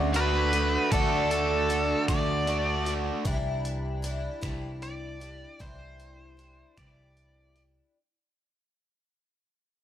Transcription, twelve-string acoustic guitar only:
0.00 0.54 D3 medium
0.00 0.53 A3 medium
0.00 0.54 D4 medium
0.00 0.52 F#4 medium
0.53 0.91 A3 soft
0.53 0.92 D4 soft
0.53 0.91 F#4 soft
0.91 1.68 D3 medium
0.91 1.69 A3 medium
0.91 1.70 D4 medium
0.91 1.70 F#4 medium
1.69 2.08 D3 medium
1.69 2.08 A3 medium
1.69 2.08 D4 medium
1.69 2.07 F#4 medium
2.08 2.87 D3 medium
2.08 2.87 A3 medium
2.08 2.87 D4 medium
2.08 2.84 F#4 medium
2.85 3.25 A3 soft
2.85 3.25 D4 soft
2.85 3.25 F#4 soft
3.25 4.07 C3 medium
3.25 4.02 E3 medium
3.25 4.03 G3 medium
3.25 4.04 D4 medium
3.25 4.05 E4 medium
4.02 4.42 E3 medium
4.02 4.42 G3 medium
4.02 4.41 D4 medium
4.02 4.40 E4 medium
4.41 5.24 C3 medium
4.41 5.24 E3 medium
4.41 5.23 G3 medium
4.41 5.21 D4 medium
4.41 5.20 E4 medium
5.20 5.59 G3 soft
5.20 5.59 D4 soft
5.20 5.60 E4 soft
5.59 6.38 C3 medium
5.59 6.36 E3 medium
5.59 6.37 G3 medium
5.59 6.38 D4 medium
5.59 6.39 E4 medium
6.37 6.77 E3 medium
6.37 6.77 G3 medium
6.37 6.76 D4 medium
6.37 6.75 E4 medium
6.77 7.57 C3 soft
6.77 7.56 E3 medium
6.77 7.56 G3 medium
6.77 7.56 D4 medium
6.77 7.55 E4 medium
7.56 7.97 G3 soft
7.56 7.96 D4 soft
7.56 7.95 E4 soft

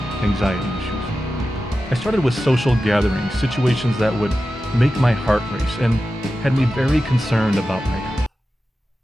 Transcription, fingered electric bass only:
0.10 0.37 B0 medium
0.44 0.70 B1 medium
0.75 1.02 B0 medium
1.08 1.72 B0 medium
1.72 1.95 D1 medium
2.05 2.28 D1 medium
2.37 2.61 D2 medium
2.69 2.93 E1 medium
3.02 3.25 D#1 medium
3.34 3.58 C#2 medium
3.67 3.90 D#1 medium
3.99 4.22 A1 medium
4.31 4.54 E1 loud
4.63 4.87 G#1 medium
4.96 5.19 G#1 medium
5.28 5.51 A1 medium
5.60 5.83 A1 medium
5.92 6.16 A1 medium
6.25 6.48 A1 medium
6.56 6.80 C#1 medium
6.89 7.12 D1 medium
7.21 7.45 D1 medium
7.54 7.77 D2 medium
7.85 8.09 D1 medium
8.18 8.26 D#1 medium

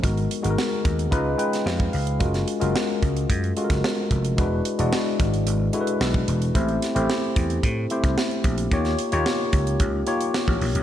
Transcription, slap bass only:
0.04 0.26 G#1 medium
0.45 0.55 G#1 medium
0.85 1.07 D#2 medium
1.12 1.34 C#2 medium
1.66 1.88 F2 loud
1.94 2.22 C#2 medium
2.21 2.43 F#1 loud
2.62 2.73 F#1 medium
3.02 3.24 C#2 medium
3.29 3.51 F#2 loud
3.70 3.81 F#1 medium
4.11 4.33 F1 medium
4.38 4.60 E1 medium
4.79 4.90 E1 medium
5.20 5.41 G#1 medium
5.46 5.68 G#1 loud
6.00 6.22 B1 medium
6.28 6.50 E1 medium
6.55 6.77 A1 loud
6.96 7.07 A1 medium
7.36 7.58 E2 medium
7.63 7.85 A2 loud
8.04 8.15 C2 medium
8.44 8.66 A#1 medium
8.72 8.94 D#2 loud
9.13 9.24 D#2 medium
9.53 9.75 C#2 medium
9.80 10.02 C#2 medium
10.48 10.59 A1 medium
10.61 10.72 A#1 medium
10.75 10.83 C2 medium

